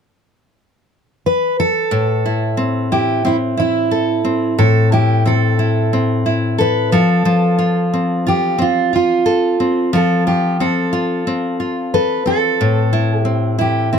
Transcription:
1.26 B4
1.60 A4
1.91 A2
2.26 E4
2.57 C4
2.92 E4 G4
3.25 C4 E4
3.57 E4
3.91 A4
4.25 C4
4.58 A2 A4
4.92 E4 G4
5.26 C4 A4
5.59 E4
5.93 C4
6.26 E4
6.58 A4 B4
6.92 F3 A4
7.25 F3
7.59 F4
7.94 C4
8.27 F4 G4
8.58 C4 F4
8.93 F4
9.26 A4
9.60 C4
9.93 F3 A4
10.27 F4 G4
10.60 C4 A4
10.93 F4
11.27 C4
11.60 F4
11.94 A4 B4
12.26 C4 A4
12.61 A2
12.93 E4
13.20 G4
13.25 C4
13.59 E4 G4
13.93 C4 E4

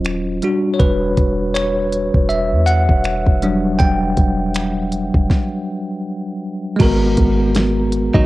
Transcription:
Already playing: D#1 F#3 C#4 F4 C5
0.05 finger snap, closed hi-hat
0.42 G3 D4 F#4, closed hi-hat
0.74 C#5
0.79 E1 B4, kick, closed hi-hat
1.17 E1, kick, closed hi-hat
1.54 C#5, finger snap, closed hi-hat
1.92 closed hi-hat
2.14 E1, kick
2.29 E5, closed hi-hat
2.52 E2
2.66 F#5, closed hi-hat
2.89 E1, kick
3.04 finger snap, closed hi-hat
3.27 E1, kick
3.42 F#3 G3 D4, closed hi-hat
3.79 E1 G5, kick, closed hi-hat
4.17 E1, kick, closed hi-hat
4.55 finger snap, closed hi-hat
4.92 closed hi-hat
5.14 E1, kick
5.30 kick, snare
6.76 G#1 G#3 F#4, kick, closed hi-hat, crash
6.81 A#4 A#5
6.85 B3
7.17 G#1, kick, closed hi-hat
7.55 snare, closed hi-hat
7.92 closed hi-hat
8.14 G#1 F#3 D#4, kick

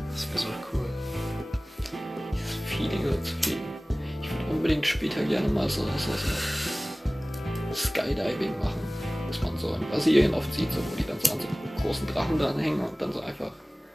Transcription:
Already playing: D2 B3 D4 G4
0.34 F3 B3 D4 G4, closed hi-hat, low bongo
0.61 closed hi-hat
0.74 C2 E4 G4 B4, kick, closed hi-hat, high bongo
1.14 A1 E3 A3 C4 G4, closed hi-hat
1.40 closed hi-hat, high bongo
1.54 kick, cross-stick, closed hi-hat
1.78 kick, high bongo
1.92 E3 A3 C4 G4, closed hi-hat, low bongo
2.17 E3 A3 C4 G4, closed hi-hat, high bongo
2.32 A1 C4 E4 A4, kick, closed hi-hat, high bongo
2.71 A1 G3 C4 E4 G4, closed hi-hat
2.98 closed hi-hat
3.12 E2, kick, cross-stick, closed hi-hat
3.50 G3 C4 E4 G4, closed hi-hat, low bongo
3.77 closed hi-hat
3.90 D2 D4 F4 A4, kick, closed hi-hat, high bongo
4.29 B1 F3 A3 C4 F4, closed hi-hat
4.55 closed hi-hat, high bongo
4.69 kick, cross-stick, closed hi-hat
4.94 kick, high bongo
5.08 F3 A3 C4 F4, closed hi-hat, low bongo
5.33 F3 A3 C4 F4, closed hi-hat, high bongo
5.48 G1 B3 D4 G4, kick, closed hi-hat, high bongo
5.87 G1 F3 B3 D4 G4, closed hi-hat
6.14 closed hi-hat
6.27 D2, kick, cross-stick, closed hi-hat
6.66 F3 B3 D4 G4, closed hi-hat, low bongo
6.92 closed hi-hat
7.05 C2 C4 E4 G4, kick, closed hi-hat, high bongo
7.45 A1 E3 A3 C4 G4, closed hi-hat
7.71 closed hi-hat, high bongo
7.85 kick, cross-stick, closed hi-hat
8.10 kick, high bongo
8.23 E3 A3 C4 G4, closed hi-hat, low bongo
8.48 closed hi-hat, high bongo
8.63 A1 E4 G4 B4, kick, closed hi-hat, high bongo
9.02 A1 G3 C4 E4 G4, closed hi-hat
9.28 closed hi-hat, high bongo
9.42 E2, kick, cross-stick, closed hi-hat
9.81 G3 C4 E4 G4, closed hi-hat, high bongo, low bongo
10.07 closed hi-hat
10.21 D2 D4 F4 A4, kick, snare, high bongo
10.47 snare
10.59 B1 F3 A3 C4 F4, snare
10.74 snare
10.86 high bongo
11.00 kick, snare
11.13 snare
11.25 snare, high bongo
11.38 F3 A3 C4 F4, low bongo
11.52 snare
11.63 F3 A3 C4 F4, snare, high bongo
11.78 C2 G3 C4 E4, kick, closed hi-hat
12.17 B1 G3 C4 E4 G4, closed hi-hat
12.44 closed hi-hat

